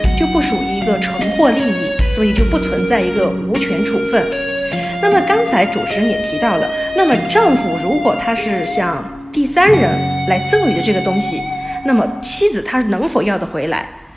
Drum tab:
HH |xxxxxx|xxxxxx|------|------|
SD |---r--|---rr-|------|------|
BD |o----o|o-----|------|------|

HH |------|
SD |------|
BD |------|